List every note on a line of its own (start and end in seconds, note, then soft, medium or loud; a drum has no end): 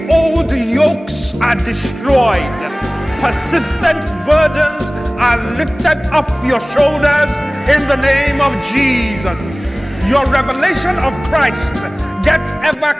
0.00 0.59 G3 medium
0.00 0.59 A#3 medium
0.00 0.60 D4 medium
0.00 0.60 F4 medium
0.00 0.60 A4 medium
0.10 0.22 G1 medium
0.10 kick medium
0.10 hi-hat pedal medium
0.10 ride medium
0.24 ride medium
0.36 0.46 G1 medium
0.36 kick loud
0.36 ride medium
0.49 kick medium
0.60 muted fingered electric bass stroke soft
0.60 snare soft
0.60 hi-hat pedal medium
0.60 ride medium
0.72 0.94 G2 medium
0.72 1.25 G3 medium
0.72 1.25 A#3 medium
0.72 1.25 D4 medium
0.72 1.25 F4 medium
0.72 1.26 A4 medium
0.72 ride medium
0.85 snare loud
0.85 ride medium
1.09 1.20 D2 medium
1.09 hi-hat pedal medium
1.09 ride medium
1.23 kick medium
1.23 snare soft
1.23 ride medium
1.33 1.54 D2 medium
1.33 1.76 G3 medium
1.33 1.76 A#3 medium
1.33 1.77 D4 medium
1.33 1.77 F4 medium
1.33 1.77 A#4 medium
1.33 ride medium
1.48 snare soft
1.59 kick medium
1.59 hi-hat pedal medium
1.59 ride medium
1.71 1.92 G1 medium
1.71 ride medium
1.82 2.04 G3 medium
1.82 2.04 A#3 medium
1.82 2.05 D4 medium
1.82 2.05 F4 medium
1.82 2.05 A4 medium
1.82 2.29 A5 medium
1.82 snare loud
1.82 ride medium
2.07 2.29 D2 medium
2.07 2.29 G3 medium
2.07 2.29 A#3 medium
2.07 2.34 D4 medium
2.07 2.29 D4 medium
2.07 2.29 F4 medium
2.07 2.30 G4 medium
2.07 kick medium
2.07 hi-hat pedal medium
2.07 ride medium
2.22 ride medium
2.32 2.54 G1 medium
2.32 2.75 G3 medium
2.32 2.75 A#3 medium
2.32 2.75 D4 medium
2.32 2.69 F4 medium
2.32 2.76 F4 medium
2.32 2.76 A4 medium
2.32 kick loud
2.32 hi-hat pedal medium
2.32 ride medium
2.47 ride medium
2.58 hi-hat pedal medium
2.70 3.04 G4 medium
2.70 snare soft
2.70 ride medium
2.81 3.14 G1 medium
2.81 2.93 G3 medium
2.81 2.93 A#3 medium
2.81 2.93 D4 medium
2.81 2.94 F4 medium
2.81 2.94 A#4 medium
2.81 snare loud
2.81 hi-hat pedal medium
2.81 ride medium
2.95 3.37 G3 medium
2.95 3.37 A#3 medium
2.95 3.37 D4 medium
2.95 3.37 F4 medium
2.95 3.37 G4 medium
2.95 snare soft
2.95 ride medium
3.07 3.57 A4 medium
3.07 kick medium
3.07 hi-hat pedal medium
3.20 3.30 D2 medium
3.20 ride medium
3.32 3.43 F1 medium
3.32 kick medium
3.32 hi-hat pedal medium
3.32 ride medium
3.44 3.65 D2 medium
3.44 4.19 G3 medium
3.44 4.19 A#3 medium
3.44 4.19 D4 medium
3.44 4.19 F4 medium
3.44 4.19 A#4 medium
3.44 ride medium
3.56 3.82 A#4 medium
3.56 hi-hat pedal medium
3.70 3.80 F1 medium
3.70 kick medium
3.70 ride medium
3.81 4.23 G2 medium
3.81 4.06 G4 medium
3.81 snare loud
3.81 hi-hat pedal medium
3.81 ride medium
3.95 snare soft
3.95 ride medium
4.06 5.51 F4 medium
4.06 kick medium
4.06 snare soft
4.06 hi-hat pedal medium
4.20 snare soft
4.20 ride medium
4.30 4.63 G1 loud
4.30 4.74 G3 medium
4.30 4.74 A#3 medium
4.30 4.74 D4 medium
4.30 4.74 F4 medium
4.30 4.74 C5 medium
4.30 kick loud
4.30 hi-hat pedal medium
4.30 ride medium
4.44 ride medium
4.55 hi-hat pedal medium
4.69 snare soft
4.69 ride medium
4.79 5.01 G1 medium
4.79 4.91 G3 medium
4.79 4.91 A#3 medium
4.79 4.92 D4 medium
4.79 4.92 F4 medium
4.79 4.92 A4 medium
4.79 snare loud
4.79 hi-hat pedal medium
4.79 ride medium
4.93 5.36 G3 medium
4.93 5.36 A#3 medium
4.93 5.36 D4 medium
4.93 5.36 F4 medium
4.93 5.36 A4 medium
4.93 ride medium
5.05 kick medium
5.05 hi-hat pedal medium
5.18 5.28 F1 medium
5.18 ride soft
5.29 5.41 G1 medium
5.29 kick medium
5.29 hi-hat pedal medium
5.29 ride medium
5.42 5.53 D2 medium
5.42 6.17 G3 medium
5.42 6.18 A#3 medium
5.42 6.18 D4 medium
5.42 6.18 F4 medium
5.42 6.18 C5 medium
5.42 ride medium
5.54 5.66 E2 medium
5.54 hi-hat pedal medium
5.67 kick medium
5.67 ride medium
5.79 6.21 B1 medium
5.79 snare medium
5.79 hi-hat pedal medium
5.79 ride medium
5.92 ride medium
6.03 6.32 D4 medium
6.03 kick medium
6.03 snare soft
6.03 hi-hat pedal medium
6.17 ride medium
6.27 6.50 C2 medium
6.27 6.71 D3 medium
6.27 6.71 A#3 medium
6.27 6.71 C4 medium
6.27 6.71 D4 medium
6.27 6.68 F4 medium
6.27 6.71 A4 medium
6.27 kick loud
6.27 hi-hat pedal medium
6.27 ride medium
6.42 ride medium
6.53 hi-hat pedal medium
6.67 7.06 G4 medium
6.67 snare soft
6.67 ride medium
6.76 7.10 C2 medium
6.76 6.88 E3 medium
6.76 6.89 A#3 medium
6.76 6.89 C4 medium
6.76 6.89 D4 medium
6.76 6.90 A#4 medium
6.76 snare loud
6.76 hi-hat pedal medium
6.76 ride medium
6.90 7.33 E3 medium
6.90 7.33 A#3 medium
6.90 7.33 C4 medium
6.90 7.33 D4 medium
6.90 7.33 A4 medium
6.90 snare soft
6.90 ride soft
7.03 7.53 A4 loud
7.03 kick medium
7.03 hi-hat pedal medium
7.16 7.26 G2 medium
7.16 ride medium
7.28 7.39 A#1 medium
7.28 kick medium
7.28 hi-hat pedal medium
7.28 ride medium
7.40 7.62 G2 medium
7.40 8.15 E3 medium
7.40 8.15 A#3 medium
7.40 8.15 C4 medium
7.40 8.15 D4 medium
7.40 8.15 C5 medium
7.40 ride medium
7.53 7.80 A4 medium
7.53 hi-hat pedal medium
7.66 7.76 A#1 medium
7.66 kick medium
7.66 ride medium
7.77 8.19 A#1 medium
7.77 8.05 G4 medium
7.77 snare medium
7.77 hi-hat pedal medium
7.77 ride medium
7.91 snare soft
7.91 ride medium
8.02 9.51 A4 medium
8.02 kick medium
8.02 snare soft
8.02 hi-hat pedal medium
8.16 ride medium
8.26 8.59 A1 medium
8.26 8.69 G3 medium
8.26 8.70 A3 medium
8.26 8.70 C4 medium
8.26 8.70 E4 medium
8.26 8.70 A4 medium
8.26 kick medium
8.26 hi-hat pedal medium
8.26 ride medium
8.40 ride medium
8.52 hi-hat pedal medium
8.65 muted fingered electric bass stroke soft
8.65 ride medium
8.74 8.98 A1 medium
8.74 8.87 G3 medium
8.74 8.87 A3 medium
8.74 8.87 C4 medium
8.74 8.87 E4 medium
8.74 8.87 G4 medium
8.74 snare loud
8.74 hi-hat pedal medium
8.74 ride medium
8.88 9.31 G3 medium
8.88 9.31 A3 medium
8.88 9.31 C4 medium
8.88 9.32 E4 medium
8.88 9.32 C5 loud
8.88 ride soft
9.02 kick medium
9.02 hi-hat pedal medium
9.14 9.24 G1 medium
9.14 ride medium
9.27 9.38 A1 medium
9.27 kick medium
9.27 hi-hat pedal medium
9.27 ride medium
9.38 9.49 E2 medium
9.38 10.13 G3 medium
9.38 10.13 A3 medium
9.38 10.14 C4 medium
9.38 10.14 E4 medium
9.38 10.14 G4 medium
9.38 ride medium
9.51 9.62 G2 medium
9.51 hi-hat pedal medium
9.64 kick medium
9.64 ride medium
9.76 10.18 F#1 medium
9.76 hi-hat pedal medium
9.76 high tom soft
10.01 10.24 E4 medium
10.01 kick medium
10.01 hi-hat pedal medium
10.15 snare medium
10.24 10.46 G1 medium
10.24 10.68 G3 medium
10.24 10.68 A#3 medium
10.24 10.68 D4 medium
10.24 10.64 F4 medium
10.24 10.68 F4 medium
10.24 10.69 A4 medium
10.24 kick loud
10.24 hi-hat pedal medium
10.24 ride medium
10.39 ride medium
10.50 hi-hat pedal medium
10.63 11.01 G4 medium
10.63 snare soft
10.63 ride medium
10.74 11.07 G1 medium
10.74 10.86 G3 medium
10.74 10.86 A#3 medium
10.74 10.86 D4 medium
10.74 10.87 F4 medium
10.74 10.87 A4 medium
10.74 snare loud
10.74 hi-hat pedal medium
10.74 ride medium
10.89 11.30 G3 medium
10.89 11.30 A#3 medium
10.89 11.31 D4 medium
10.89 11.31 F4 medium
10.89 11.31 A4 medium
10.89 ride medium
10.99 11.51 A4 medium
10.99 kick medium
10.99 hi-hat pedal medium
11.13 11.23 D2 medium
11.13 ride soft
11.24 11.36 F1 medium
11.24 kick medium
11.24 hi-hat pedal medium
11.24 ride medium
11.37 11.58 D2 medium
11.37 12.12 G3 medium
11.37 12.12 A#3 medium
11.37 12.12 D4 medium
11.37 12.12 F4 medium
11.37 12.12 A4 medium
11.37 ride medium
11.49 11.74 A#4 medium
11.49 hi-hat pedal medium
11.62 11.72 F1 medium
11.62 kick medium
11.62 ride medium
11.73 12.15 G2 medium
11.73 11.92 G4 medium
11.73 snare medium
11.73 hi-hat pedal medium
11.73 ride medium
11.88 snare soft
11.88 ride medium
11.92 12.00 G4 medium
11.98 12.75 F4 medium
11.98 kick medium
11.98 snare soft
11.98 hi-hat pedal medium
12.12 ride medium
12.23 12.56 G1 loud
12.23 12.66 G3 medium
12.23 12.67 A#3 medium
12.23 12.67 D4 medium
12.23 12.67 F4 medium
12.23 12.67 A#4 medium
12.23 kick loud
12.23 hi-hat pedal medium
12.23 ride medium
12.36 ride medium
12.48 hi-hat pedal medium
12.61 muted fingered electric bass stroke soft
12.61 snare soft
12.61 ride medium
12.72 hi-hat pedal medium
12.72 ride medium